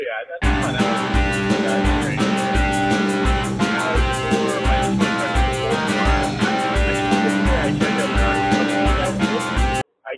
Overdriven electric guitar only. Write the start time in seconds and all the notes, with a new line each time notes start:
0.42 G2 D3 G3
0.61 G2 D3
0.78 C3 G3 C4
1.12 G3 D4 G4
1.82 G2 D3 G3
2.02 G2 D3
2.17 C3 G3 C4
2.53 G3 D4 G4
3.24 C3 G3 C4
3.41 C3 G3
3.59 F3 C4 F4
3.95 C4 G4 C5
4.65 C3 G3 C4
4.82 C3 G3
5.00 F3 C4 F4
5.35 C4 G4 C5
5.70 D#3 A#3 D#4
5.88 G3 D4 G4
6.04 G2 D3 G3
6.23 G2 D3
6.38 C3 G3 C4
6.73 G3 D4 G4
7.44 G2 D3 G3
7.63 G2 D3
7.80 C3 G3 C4
8.14 G3 D4 G4
8.85 C3 G3 C4
9.03 C3 G3
9.19 F3 C4 F4
9.55 C4 G4 C5